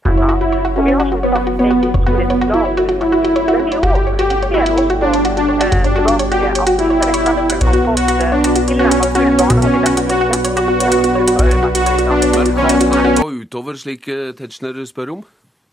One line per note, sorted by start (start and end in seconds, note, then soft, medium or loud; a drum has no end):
0.05 1.92 F#1 medium
0.05 3.79 E4 medium
0.05 0.28 E4 medium
0.05 3.79 F#4 medium
0.05 0.11 F#4 medium
0.05 3.80 F#4 medium
0.05 7.57 A4 medium
0.05 3.80 C#5 medium
0.05 3.80 F#5 medium
0.05 closed hi-hat soft
0.17 0.23 C#5 medium
0.17 closed hi-hat soft
0.29 0.34 F#4 medium
0.41 0.63 E4 medium
0.41 0.46 F#4 medium
0.41 closed hi-hat medium
0.52 0.58 C#5 medium
0.52 closed hi-hat medium
0.65 0.70 F#4 medium
0.65 closed hi-hat soft
0.76 1.06 C#4 medium
0.76 0.82 F#4 medium
0.88 0.94 C#5 medium
0.88 closed hi-hat medium
1.00 1.05 F#4 medium
1.00 closed hi-hat medium
1.12 1.17 F#4 medium
1.12 closed hi-hat soft
1.23 1.46 B3 medium
1.23 1.29 C#5 medium
1.35 1.41 F#4 medium
1.35 closed hi-hat medium
1.47 1.53 F#4 medium
1.47 closed hi-hat medium
1.59 1.89 B3 medium
1.59 1.64 C#5 medium
1.59 closed hi-hat soft
1.71 1.76 F#4 medium
1.83 1.88 F#4 medium
1.83 closed hi-hat medium
1.94 3.81 F#1 medium
1.94 2.00 C#5 medium
1.94 closed hi-hat medium
2.06 2.36 B3 medium
2.06 2.12 F#4 loud
2.06 closed hi-hat soft
2.18 2.23 F#4 medium
2.30 2.35 C#5 medium
2.30 closed hi-hat medium
2.41 2.47 F#4 loud
2.41 closed hi-hat medium
2.54 2.68 E4 medium
2.54 2.59 F#4 medium
2.54 closed hi-hat soft
2.65 2.71 C#5 medium
2.77 2.83 F#4 loud
2.77 closed hi-hat medium
2.89 2.94 F#4 medium
2.89 closed hi-hat medium
3.01 3.74 E4 loud
3.01 3.06 C#5 medium
3.01 closed hi-hat soft
3.12 3.18 F#4 loud
3.25 3.30 F#4 medium
3.25 closed hi-hat medium
3.36 3.42 C#5 medium
3.36 closed hi-hat medium
3.48 3.53 F#4 loud
3.48 closed hi-hat soft
3.60 3.65 F#4 medium
3.72 3.77 C#5 medium
3.72 closed hi-hat medium
3.83 5.70 G1 medium
3.83 13.22 B3 medium
3.83 3.89 F#4 loud
3.83 7.58 G4 medium
3.83 4.06 G4 loud
3.83 7.57 G4 medium
3.83 7.58 D5 medium
3.83 7.58 G5 medium
3.83 closed hi-hat soft
3.95 4.01 F#4 medium
3.95 closed hi-hat soft
4.07 4.12 C#5 medium
4.19 4.24 F#4 loud
4.19 4.41 G4 medium
4.19 closed hi-hat medium
4.30 4.36 F#4 medium
4.30 closed hi-hat medium
4.42 4.48 C#5 medium
4.42 closed hi-hat soft
4.54 4.84 E4 medium
4.54 4.60 F#4 medium
4.66 4.72 F#4 medium
4.66 closed hi-hat medium
4.78 4.83 C#5 medium
4.78 closed hi-hat soft
4.90 4.95 F#4 medium
4.90 closed hi-hat soft
5.01 5.24 D4 medium
5.01 5.07 F#4 medium
5.13 5.19 C#5 medium
5.13 closed hi-hat medium
5.25 5.31 F#4 medium
5.25 closed hi-hat medium
5.37 5.67 D4 medium
5.37 5.42 F#4 medium
5.37 closed hi-hat soft
5.48 5.54 C#5 medium
5.61 5.66 F#4 medium
5.61 closed hi-hat medium
5.72 7.59 G1 medium
5.72 5.78 F#4 medium
5.72 closed hi-hat soft
5.84 6.14 D4 medium
5.84 5.90 C#5 medium
5.84 closed hi-hat soft
5.96 6.01 F#4 loud
6.08 6.13 F#4 medium
6.08 closed hi-hat medium
6.19 6.25 C#5 medium
6.19 closed hi-hat medium
6.32 6.37 F#4 loud
6.32 6.46 G4 medium
6.32 closed hi-hat soft
6.43 6.49 F#4 medium
6.55 6.60 C#5 medium
6.55 closed hi-hat medium
6.67 6.72 F#4 loud
6.67 closed hi-hat medium
6.79 7.52 E4 loud
6.79 6.84 F#4 medium
6.79 closed hi-hat soft
6.90 6.94 C#5 medium
7.02 7.08 D5 medium
7.02 closed hi-hat medium
7.14 7.20 C#5 medium
7.14 closed hi-hat medium
7.26 7.31 E4 medium
7.26 closed hi-hat soft
7.37 7.41 D5 medium
7.50 7.58 F#5 medium
7.50 closed hi-hat medium
7.61 9.48 B1 medium
7.61 11.36 B3 medium
7.61 7.84 F#4 loud
7.61 13.22 F#4 medium
7.61 11.36 F#4 medium
7.61 11.36 B4 medium
7.61 7.67 C#5 medium
7.61 13.22 D5 medium
7.61 closed hi-hat soft
7.73 7.79 F#4 medium
7.73 closed hi-hat soft
7.85 7.90 F#4 medium
7.97 8.19 F#4 medium
7.97 8.02 C#5 medium
7.97 closed hi-hat medium
8.08 8.14 F#4 loud
8.08 closed hi-hat soft
8.21 8.26 F#4 medium
8.21 closed hi-hat soft
8.32 8.62 D4 medium
8.32 8.38 C#5 medium
8.44 8.50 F#4 loud
8.44 closed hi-hat medium
8.56 8.61 F#4 medium
8.56 closed hi-hat soft
8.68 8.73 C#5 medium
8.68 closed hi-hat soft
8.79 9.02 C#4 medium
8.79 8.85 F#4 loud
8.91 8.97 F#4 medium
8.91 closed hi-hat medium
9.03 9.08 C#5 medium
9.03 closed hi-hat soft
9.15 9.45 C#4 medium
9.15 9.20 F#4 loud
9.15 closed hi-hat soft
9.26 9.32 F#4 medium
9.39 9.44 C#5 medium
9.39 closed hi-hat medium
9.50 11.37 B1 medium
9.50 9.56 F#4 medium
9.50 closed hi-hat soft
9.62 9.92 C#4 medium
9.62 9.68 F#4 medium
9.62 closed hi-hat soft
9.74 9.79 C#5 medium
9.86 9.91 F#4 loud
9.86 closed hi-hat medium
9.97 10.03 F#4 medium
9.97 closed hi-hat soft
10.09 10.24 F#4 medium
10.09 10.15 C#5 medium
10.09 closed hi-hat soft
10.21 10.27 F#4 medium
10.33 10.38 F#4 medium
10.33 closed hi-hat medium
10.45 10.50 C#5 medium
10.45 closed hi-hat soft
10.57 11.30 F#4 loud
10.57 10.62 F#4 medium
10.57 closed hi-hat soft
10.68 10.74 F#4 medium
10.80 10.86 C#5 medium
10.80 closed hi-hat medium
10.92 10.98 F#4 loud
10.92 closed hi-hat soft
11.04 11.09 F#4 medium
11.04 closed hi-hat soft
11.15 11.21 C#5 medium
11.28 11.33 F#4 loud
11.28 closed hi-hat medium
11.39 13.22 B1 medium
11.39 13.22 B3 medium
11.39 11.62 F#4 loud
11.39 11.45 F#4 medium
11.39 13.22 F#4 medium
11.39 13.22 B4 medium
11.39 closed hi-hat soft
11.51 11.57 C#5 medium
11.51 closed hi-hat soft
11.63 11.68 F#4 loud
11.75 11.97 F#4 medium
11.75 11.80 F#4 medium
11.75 closed hi-hat medium
11.86 11.92 C#5 medium
11.86 closed hi-hat soft
11.98 12.04 F#4 medium
11.98 closed hi-hat soft
12.10 12.40 D4 medium
12.10 12.16 F#4 medium
12.22 12.27 C#5 medium
12.22 closed hi-hat medium
12.33 12.39 F#4 medium
12.33 closed hi-hat soft
12.46 12.51 F#4 medium
12.46 closed hi-hat soft
12.57 12.80 C#4 medium
12.57 12.63 C#5 medium
12.69 12.75 F#4 loud
12.69 closed hi-hat medium
12.81 12.87 F#4 medium
12.81 closed hi-hat medium
12.93 13.22 C#4 medium
12.93 12.98 C#5 medium
12.93 closed hi-hat soft
13.04 13.10 F#4 loud
13.16 13.22 F#4 medium
13.16 closed hi-hat medium